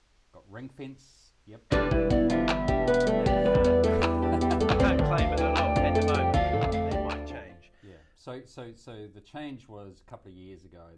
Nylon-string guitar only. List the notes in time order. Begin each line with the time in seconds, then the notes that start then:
1.72 D4 D5
1.91 E3 E4
2.30 F3 F4
2.68 G3 G4
2.88 B3 B4
3.07 A3 A4
3.26 G3 G4
3.45 B3 B4
3.84 A3 A4
4.22 G3 G4
4.41 G3 G4
4.61 A3 A4
4.80 C4 C5
4.99 D4 D5
5.38 E3 E4
5.76 F3 F4
5.95 A3 A4
6.14 G3 G4
6.34 F3 F4
6.53 A3 A4
6.91 G3 G4
7.30 F3 F4
7.49 F3 F4